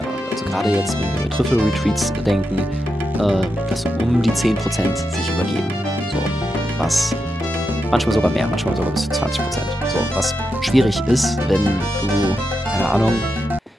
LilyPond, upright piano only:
\new Staff \with { instrumentName = "Upright piano" } { \time 4/4 \key d \minor \tempo 4 = 212 <c c' c''>4 <c c' c''>4 <f f' g'>8 <f f' g'>4 <f f' a'>8~ | <f f' a'>8 <d d' d''>4 <d d' d''>4 <f f' a'>8 <d d' d''>4 | <d d' d''>4 <d d' d''>4 <f f' g'>8 <f f' g'>4 <e e' g'>8~ | <e e' g'>8 <cis cis' cis''>4 <cis cis' cis''>4 <e e' g'>8 <cis cis' cis''>4 |
<cis cis' cis''>4 <cis cis' cis''>4 <e e' g'>8 <e e' g'>4 <f f' g'>8~ | <f f' g'>8 <d d' d''>4 <d d' d''>4 <f f' g'>8 <d d' d''>4 | <cis cis' cis''>4 <cis cis' cis''>4 <e e' g'>8 <e e' g'>4 <f f' a'>8~ | <f f' a'>8 <d d' d''>4 <d d' d''>4 <f f' a'>8 <d d' d''>4 |
<d d' d''>4 <f f' f''>8 <bes bes' bes''>4 <d d' d''>4 <c' c'' c'''>8~ | <c' c'' c'''>8 <a a' a''>8 <c' c'' c'''>8 <g g' g''>4 <e' e'' e'''>4 <f f' f''>8 | <d d' d''>4 <f f' f''>8 <bes bes' bes''>4 <d d' d''>4 <c' c'' c'''>8~ | <c' c'' c'''>8 <a a' a''>8 <c' c'' c'''>8 <g g' g''>4 <e' e'' e'''>4 <f f' f''>8 | }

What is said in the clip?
also gerade jetzt, wenn wir bei Trüffel-Retreats denken, äh, dass um die 10% sich übergeben. So, was manchmal sogar mehr, manchmal sogar bis zu 20 Prozent. So, was schwierig ist, wenn du, keine Ahnung,